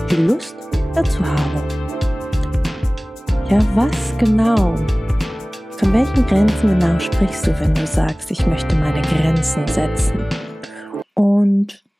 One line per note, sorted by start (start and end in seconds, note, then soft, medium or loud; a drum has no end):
0.00 0.49 A2 medium
0.00 0.40 E3 medium
0.00 0.40 A3 medium
0.00 0.49 A3 medium
0.00 0.25 D4 medium
0.00 0.40 D4 medium
0.00 0.50 D4 medium
0.00 0.50 G4 medium
0.00 0.40 A4 loud
0.00 0.54 B4 loud
0.00 0.72 B4 medium
0.00 3.25 G5 medium
0.00 0.71 D6 medium
0.09 snare loud
0.09 closed hi-hat loud
0.09 shaker medium
0.29 shaker medium
0.43 closed hi-hat medium
0.61 shaker medium
0.71 1.85 D2 loud
0.71 1.04 D3 medium
0.71 1.05 A3 medium
0.71 2.93 A3 medium
0.71 2.93 C4 medium
0.71 1.05 E4 medium
0.71 2.93 G4 medium
0.71 1.06 G4 medium
0.71 2.93 C5 loud
0.71 3.26 C5 medium
0.71 3.26 E6 medium
0.71 kick loud
0.71 closed hi-hat medium
0.71 shaker medium
0.76 1.07 C5 loud
0.94 shaker soft
1.04 kick medium
1.04 closed hi-hat medium
1.04 shaker medium
1.23 1.64 D3 medium
1.23 1.64 A3 medium
1.23 1.65 E4 medium
1.23 1.66 G4 medium
1.23 shaker medium
1.28 1.66 C5 loud
1.37 snare loud
1.37 closed hi-hat medium
1.37 shaker medium
1.57 shaker soft
1.70 closed hi-hat medium
1.70 shaker medium
1.88 2.70 D3 medium
1.88 2.70 A3 medium
1.88 2.71 E4 medium
1.88 2.71 G4 medium
1.88 shaker medium
1.93 2.72 C5 medium
2.01 kick loud
2.01 closed hi-hat loud
2.01 shaker medium
2.21 shaker medium
2.33 2.62 D2 loud
2.33 kick medium
2.33 closed hi-hat medium
2.33 shaker medium
2.53 kick loud
2.53 shaker medium
2.64 snare loud
2.64 closed hi-hat loud
2.64 shaker medium
2.83 kick loud
2.83 shaker medium
2.98 closed hi-hat medium
3.16 shaker medium
3.27 4.40 C2 loud
3.27 3.59 C3 medium
3.27 4.23 G3 medium
3.27 3.60 A#3 medium
3.27 4.55 A#3 medium
3.27 4.24 A#3 medium
3.27 3.61 D4 medium
3.27 4.23 F4 medium
3.27 3.61 F4 medium
3.27 4.24 A#4 medium
3.27 4.55 F5 medium
3.27 5.82 D6 medium
3.27 kick loud
3.27 closed hi-hat medium
3.27 shaker medium
3.32 3.62 C5 medium
3.49 shaker soft
3.59 kick medium
3.59 closed hi-hat medium
3.59 shaker medium
3.78 4.19 C3 medium
3.78 4.19 A#3 medium
3.78 4.20 D4 medium
3.78 4.20 F4 medium
3.78 shaker medium
3.83 4.21 A4 medium
3.93 snare loud
3.93 closed hi-hat loud
3.93 shaker medium
4.12 shaker soft
4.25 closed hi-hat medium
4.25 shaker medium
4.42 4.55 C3 medium
4.42 4.56 A#3 medium
4.42 4.56 D4 medium
4.42 4.57 F4 medium
4.42 shaker medium
4.46 4.58 D5 medium
4.55 4.86 A1 loud
4.55 5.59 A2 medium
4.55 5.51 E3 medium
4.55 5.60 A3 medium
4.55 5.51 A3 medium
4.55 5.61 D4 medium
4.55 5.51 D4 medium
4.55 5.61 G4 medium
4.55 5.51 A4 medium
4.55 5.83 B4 medium
4.55 5.82 G5 medium
4.55 kick loud
4.55 closed hi-hat loud
4.55 shaker medium
4.60 4.66 A#4 medium
4.66 5.65 B4 loud
4.77 shaker medium
4.88 5.17 A1 medium
4.88 kick medium
4.88 closed hi-hat medium
4.88 shaker medium
5.09 kick loud
5.09 shaker medium
5.20 snare loud
5.20 closed hi-hat loud
5.20 shaker medium
5.40 shaker medium
5.53 closed hi-hat medium
5.53 shaker medium
5.72 shaker medium
5.82 6.96 D2 loud
5.82 8.04 C3 medium
5.82 6.15 D3 medium
5.82 8.04 E3 medium
5.82 6.15 A3 medium
5.82 8.04 A3 medium
5.82 6.16 E4 medium
5.82 8.04 E4 loud
5.82 6.33 G4 loud
5.82 6.17 G4 medium
5.82 8.37 C5 medium
5.82 8.37 G5 medium
5.82 8.37 E6 loud
5.82 kick loud
5.82 closed hi-hat medium
5.82 shaker medium
5.87 6.17 C5 medium
6.04 shaker soft
6.14 kick loud
6.14 closed hi-hat medium
6.14 shaker medium
6.34 6.74 D3 medium
6.34 6.75 A3 medium
6.34 7.08 D4 medium
6.34 6.75 E4 medium
6.34 6.76 G4 medium
6.34 shaker medium
6.39 6.77 C5 loud
6.48 snare loud
6.48 closed hi-hat loud
6.48 shaker medium
6.67 shaker soft
6.80 closed hi-hat medium
6.80 shaker medium
6.98 7.80 D3 medium
6.98 7.81 A3 medium
6.98 7.81 E4 medium
6.98 7.82 G4 medium
6.98 shaker medium
7.03 7.82 C5 loud
7.12 7.30 C4 medium
7.12 kick loud
7.12 closed hi-hat loud
7.12 shaker medium
7.32 7.42 C4 medium
7.32 shaker medium
7.43 7.72 D2 loud
7.43 7.72 D4 medium
7.43 kick medium
7.43 closed hi-hat medium
7.43 shaker medium
7.64 kick loud
7.64 shaker medium
7.75 8.04 D4 medium
7.75 snare loud
7.75 closed hi-hat loud
7.75 shaker medium
7.94 kick loud
7.94 shaker medium
8.09 closed hi-hat medium
8.27 shaker medium
8.37 9.51 C2 loud
8.37 8.70 C3 medium
8.37 9.33 D3 medium
8.37 9.33 G3 medium
8.37 8.71 A#3 medium
8.37 9.33 A#3 medium
8.37 9.63 C4 loud
8.37 8.71 D4 medium
8.37 8.72 F4 medium
8.37 9.33 G4 medium
8.37 kick loud
8.37 closed hi-hat medium
8.42 8.73 C5 medium
8.70 kick medium
8.70 closed hi-hat medium
8.89 9.30 C3 medium
8.89 9.30 A#3 medium
8.89 9.31 D4 medium
8.89 9.31 F4 medium
8.94 9.32 A4 medium
9.04 snare loud
9.04 closed hi-hat loud
9.36 closed hi-hat medium
9.52 9.66 C3 medium
9.52 9.66 A#3 medium
9.52 9.67 D4 medium
9.52 9.68 F4 medium
9.57 9.68 D5 medium
9.66 9.96 A1 loud
9.66 10.70 A2 medium
9.66 10.61 E3 medium
9.66 10.71 A3 medium
9.66 10.61 A3 medium
9.66 10.16 C4 medium
9.66 10.61 D4 medium
9.66 10.71 D4 medium
9.66 10.72 G4 medium
9.66 10.61 A4 medium
9.66 closed hi-hat loud
9.71 9.77 A#4 medium
9.77 10.76 B4 loud
9.99 10.28 A1 loud
9.99 kick loud
9.99 closed hi-hat medium
10.18 10.47 D4 medium
10.31 snare loud
10.31 closed hi-hat loud
10.64 closed hi-hat medium
10.93 11.02 D3 medium
10.93 11.02 A3 medium
10.93 11.02 C4 medium
10.93 11.02 E4 medium
10.93 11.02 G4 medium
10.93 11.02 C5 loud
10.98 11.02 C5 medium